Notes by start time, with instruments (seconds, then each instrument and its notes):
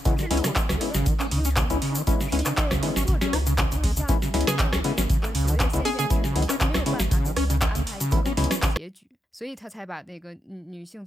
0.05 acid bass C#3, synth stab G#3 B3 C#4 E4, kick, closed hi-hat, shaker
0.18 acid bass D#3, snare, shaker
0.31 sub bass C#2, synth stab G#3 B3 C#4 E4, acid bass C#4, snare, open hi-hat
0.37 closed hi-hat
0.44 acid bass C#3, cross-stick, snare, closed hi-hat, shaker
0.56 acid bass C#4, kick, clap, closed hi-hat, shaker
0.69 sub bass C#2, acid bass C#3, cross-stick, snare, shaker
0.81 synth stab G#3 B3 C#4 E4, open hi-hat
0.94 sub bass G#1, acid bass C#3, snare, shaker
1.06 acid bass D#3, kick, closed hi-hat, shaker
1.20 acid bass C#4, clap, shaker
1.31 sub bass C#2, acid bass C#3, open hi-hat
1.45 acid bass C#4, closed hi-hat, shaker
1.56 acid bass C#3, kick, clap, closed hi-hat, shaker
1.70 sub bass C#2, synth stab G#3 B3 C#4 E4, closed hi-hat, shaker
1.82 acid bass C#3, open hi-hat
1.95 acid bass D#3, closed hi-hat, shaker
2.07 synth stab G#3 B3 C#4 E4, acid bass C#4, kick, closed hi-hat, shaker
2.20 acid bass C#3, snare, shaker
2.32 sub bass C#2, synth stab G#3 B3 C#4 E4, acid bass C#4, open hi-hat
2.39 closed hi-hat
2.45 acid bass C#3, cross-stick, clap, closed hi-hat, shaker
2.57 kick, clap, closed hi-hat, shaker
2.71 sub bass C#2, acid bass C#3, cross-stick, snare, shaker
2.83 acid bass D#3, synth stab G#3 B3 C#4 E4, open hi-hat
2.96 sub bass G#1, acid bass C#4, snare, shaker
3.07 acid bass C#3, kick, closed hi-hat, shaker
3.21 acid bass C#4, snare, shaker
3.33 sub bass C#2, acid bass E4, cross-stick, open hi-hat
3.46 acid bass C#3, closed hi-hat, shaker
3.58 acid bass C#3, kick, clap, closed hi-hat, shaker
3.72 sub bass C#2, acid bass C#3, closed hi-hat, shaker
3.83 acid bass G#3, kick, open hi-hat
3.97 acid bass C#3, closed hi-hat, shaker
4.08 synth stab G#3 B3 C#4 E4, acid bass C#4, kick, closed hi-hat, shaker
4.22 acid bass C#3, snare, shaker
4.34 sub bass C#2, synth stab G#3 B3 C#4 E4, snare, open hi-hat
4.41 closed hi-hat
4.47 acid bass C#3, synth pluck G#4, cross-stick, snare, closed hi-hat, shaker
4.59 acid bass D#3, kick, clap, closed hi-hat, shaker
4.73 sub bass C#2, acid bass C#4, cross-stick, snare, shaker
4.84 acid bass C#3, synth stab G#3 B3 C#4 E4, open hi-hat
4.98 sub bass G#1, acid bass C#4, snare, shaker
5.10 acid bass C#3, kick, closed hi-hat, shaker
5.23 clap, shaker
5.35 sub bass C#2, acid bass C#3, open hi-hat
5.48 acid bass D#3, closed hi-hat, shaker
5.60 acid bass C#4, kick, clap, closed hi-hat, shaker
5.73 sub bass C#2, acid bass C#3, synth stab G#3 B3 C#4 E4, closed hi-hat, shaker
5.85 acid bass C#4, synth pluck G#4, open hi-hat
5.99 acid bass C#3, synth pluck G#4, closed hi-hat, shaker
6.10 synth stab G#3 B3 C#4 E4, kick, closed hi-hat, shaker
6.24 acid bass C#3, snare, shaker
6.36 sub bass C#2, acid bass D#3, synth stab G#3 B3 C#4 E4, open hi-hat
6.42 closed hi-hat
6.49 acid bass C#4, cross-stick, clap, closed hi-hat, shaker
6.60 acid bass C#3, kick, clap, closed hi-hat, shaker
6.74 sub bass C#2, acid bass C#4, cross-stick, snare, shaker
6.86 acid bass C#3, synth stab G#3 B3 C#4 E4, open hi-hat
6.99 sub bass G#1, snare, shaker
7.11 acid bass C#3, kick, closed hi-hat, shaker
7.25 acid bass D#3, shaker
7.36 sub bass C#2, acid bass C#4, cross-stick, open hi-hat
7.50 acid bass C#3, closed hi-hat, shaker
7.61 acid bass C#4, kick, clap, closed hi-hat, shaker
7.75 sub bass C#2, acid bass C#3, closed hi-hat, shaker
7.87 open hi-hat
8.00 acid bass C#3, closed hi-hat, shaker
8.11 acid bass D#3, synth stab G#3 B3 C#4 E4, kick, closed hi-hat, shaker
8.25 acid bass C#4, snare, shaker
8.37 sub bass C#2, acid bass C#3, synth stab G#3 B3 C#4 E4, snare, open hi-hat
8.44 closed hi-hat
8.51 acid bass C#4, cross-stick, snare, closed hi-hat, shaker
8.62 acid bass C#3, kick, clap, closed hi-hat, shaker